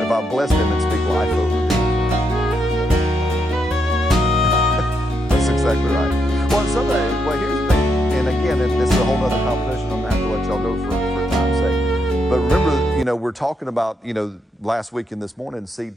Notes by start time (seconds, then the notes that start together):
Already playing: D3 A3 D4 F#4 D5
0.30 A3 D4 F#4
0.50 D#2 D#3 F#3 A#3 D#4 F#4, kick, ride
0.90 F#3 A#3 D#4 F#4, ride
1.10 A#3 D#4 F#4 A#4
1.30 D#2 F#4, ride
1.50 A#3 D#4 F#4
1.70 A#1 D#3 F#3 A#3 D#4 F#4, snare, ride
2.09 F#3 A#3 D#4 F#4, ride
2.30 A#3 D#4 F#4 G#4
2.50 A#4, ride
2.70 A#3 D#4 F#4
2.90 D#2 D#3 F#3 A#3 D#4 F#4 A#4, kick, ride
3.30 F#3 A#3 D#4 F#4, ride
3.49 A#3 D#4 F#4 B4
3.70 D#2 C#5, ride
3.90 A#3 D#4 F#4
4.10 A#1 D#3 F#3 A#3 D#4 F#4 D#5, kick, snare, ride
4.50 F#3 A#3 D#4 F#4, ride
4.71 A#3 D#4 F#4
4.91 ride
5.10 A#3 D#4 F#4
5.29 C#2 C#3 F3 G#3 C#4 F4 G#4, kick, ride
5.69 G#3 C#4 F4 G#4, ride
5.88 C#4 F4 G#4
6.10 C#2 F4, ride
6.29 C#4 F4 G#4
6.49 G#1 C#3 G#3 C#4 F4 G#4, snare, ride
6.89 G#3 C#4 F4 G#4, ride
7.09 C#4 F4 G#4
7.30 ride
7.49 C#4 F4 G#4
7.69 D2 D3 F#3 A3 D4 F#4, kick, ride
8.10 F#3 A3 D4 F#4, ride
8.30 A3 D4 F#4
8.50 D2, ride
8.70 A3 D4 F#4
8.89 A1 D3 F#3 A3 D4 F#4, kick, snare, ride
9.30 F#3 A3 D4 F#4, ride
9.50 A3 D4 F#4
9.71 ride
9.90 A3 D4 F#4
10.10 F#1 F#2 C#3 F#3 A#3 C#4 F#4, kick, closed hi-hat
10.51 closed hi-hat
10.84 G#4
10.90 F#1 F#3 A#3 C#4 F#4 A#4, kick, closed hi-hat
11.30 C#2 F#2 C#3 F#3 A#3 C#4 F#4 A#4, snare, closed hi-hat
11.72 closed hi-hat
12.10 F#3 A#3 C#4 F#4 A4, closed hi-hat
12.50 D2 D3 F#3 B3 F#4 A4, kick, closed hi-hat
12.91 closed hi-hat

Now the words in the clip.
If I bless them and speak life over them. That's right. Then all of a sudden it's like, okay, I quit reminding him. He's just going to pray. That's exactly right. Well, some of that is, well, here's the thing, and again, and this is a whole other conversation. I'm going to have to let y'all go for, for time's sake. But remember, you know, we're talking about, you know, last week and this morning, seed